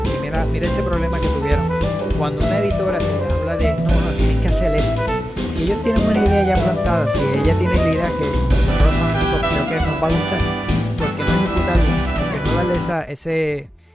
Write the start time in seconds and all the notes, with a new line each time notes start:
0.04 G1 A3 C4 G4 B4 C5, kick, snare, hi-hat pedal, ride
0.34 A1 A3 C4 E4 G4 B4, kick, ride
0.63 B1 A3 C4 G4 B4 C5, kick, snare, hi-hat pedal, ride
0.93 C2 A3 C4 G4 B4, kick, ride
1.11 snare
1.22 D2 A3 C4 G4 B4, kick, snare, hi-hat pedal, ride
1.41 A4
1.51 E2 E3 D4 G4 B4, kick, ride
1.69 B4
1.80 G2 E3 D4 G4 B4 D5, kick, snare, hi-hat pedal, ride
1.99 G3 D4 E4 F#4 B4, ride
2.10 B2 E3 D4, kick, ride
2.14 G4 B4
2.40 A2 E3 D4 G4 B4 E5, kick, snare, hi-hat pedal, ride
2.70 G2 E3 D4 G4 D5, kick, ride
2.74 B4
2.87 G3 D4 E4 F#4 B4, muted upright bass stroke
2.99 F#2 E3 D4 G4 B4, kick, snare, hi-hat pedal, ride
3.20 C5
3.29 E2 E3 D4, kick, ride
3.33 G4 B4
3.50 D5
3.59 D2 E3 D4 G4 B4, hi-hat pedal, high tom
3.63 E5
3.78 muted upright bass stroke, high tom
3.89 C2 G3 C4 D4 E4 G4 B4, kick, crash
4.18 A1 C4 E4 G4 B4, kick, snare, hi-hat pedal, ride
4.48 G1 C4 E4 G4 B4 E5, kick, ride
4.77 A1 C4 E4 G4 B4, kick, snare, hi-hat pedal, ride
4.96 B4, ride
5.07 B1 B3 D#4 A4 C5, kick, ride
5.25 muted upright bass stroke
5.36 F#2 B3 D#4 A4 C5, kick, snare, hi-hat pedal, ride
5.47 D#2
5.55 B1, snare, ride
5.66 D#2 B3 D#4 A4 C5, kick, ride
5.84 C5
5.96 F#2 B3 D#4 A4 C5 D#5, kick, snare, hi-hat pedal, ride
6.14 G3 D4 E4 F#4 B4 F#5, ride
6.25 E2 E3 D4 G4 G5, kick, ride
6.45 F#5
6.55 G2 E3 G3 D4 E4 F#4 G4 B4, kick, snare, hi-hat pedal, ride
6.60 E5
6.76 D5
6.84 A2 A3 C4 G4 B4 C5, kick, ride
7.05 D5
7.14 G2 A3 C4 G4 B4, kick, snare, hi-hat pedal, ride
7.19 B4
7.33 A3 C4 D#4 F#4 G#4 B4, ride
7.44 F#2 B2 A3 C4 D#4, kick, ride
7.49 A4
7.65 B4
7.73 E2 B2 A3 C4 D#4 D#5, kick, snare, hi-hat pedal, ride
7.92 C5, ride
8.03 D#2 B2 A3 C4 D#4 B4, snare
8.21 snare
8.33 B1 B2 A3 C4 D#4, snare, hi-hat pedal
8.50 G3 D4 E4 F#4 B4, kick, crash
8.62 G1 E3 G3 B3 D4 G4, kick
8.66 B3 E4 G4 D5
8.80 G3 B3 E4, kick, crash
8.84 D4 G4 B4 E5
8.90 A1 E3 B3 D4 G4, hi-hat pedal
9.09 B3 D4 D5 G5, ride
9.13 E4 G4 B4
9.20 B1 E3 B3 D4 G4, kick, ride
9.32 G1
9.42 E1 G3 B3 D4 E4 G4 B4 E5
9.50 D2 E3 B3 D4 G4, kick, snare, hi-hat pedal, ride
9.66 F5, ride
9.71 D4 F#4 G4 B4 F#5
9.79 E2 E3 G3 B3 D4 E4 G4, kick, ride
9.83 D4 B4 E5
9.99 G3 B3 D4 E4 G4 D5, muted upright bass stroke
10.08 F#2 E3 B3 D4 G4, kick, snare, hi-hat pedal, ride
10.28 ride
10.38 G2 E3 B3 D4 G4, kick, ride
10.67 A2 E3 B3 D4 G4, kick, snare, hi-hat pedal, ride
10.96 G2 E3 A3 B3 D4 G4, kick, ride
11.00 F#3 B3 A4
11.18 D3 G3 B3 D4 E4 B4
11.27 F#2 E3 B3 D4 G4, kick, snare, hi-hat pedal, ride
11.37 E2
11.46 D2 G3 B3 D4 E4 G4 B4 E5, ride
11.56 E2 E3 B3 D4 G4, kick, ride
11.75 G3 B3 D4 E4 G4 D5, kick, crash
11.86 C2 E3 B3 D4 G4, hi-hat pedal
12.05 G3 B3 D4 E4 G4 B4 E5, ride
12.15 B1 E3 G3 B3 D4 E4 G4 D5, kick, ride
12.35 D3 G3 B3 D4 E4 B4
12.44 A1 E3 B3 D4 G4, kick, snare, hi-hat pedal, ride
12.63 muted upright bass stroke
12.74 G1 E3 B3 D4 G4, kick, ride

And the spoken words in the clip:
Y mira, mira ese problema que tuvieron. Cuando una editora te habla de, no, no, tienes que hacer esto. Si ellos tienen una idea ya plantada, si ella tiene la idea que nosotros los fanáticos creo que nos va a gustar, ¿por qué no ejecutarla? ¿Por qué no darle esa, ese,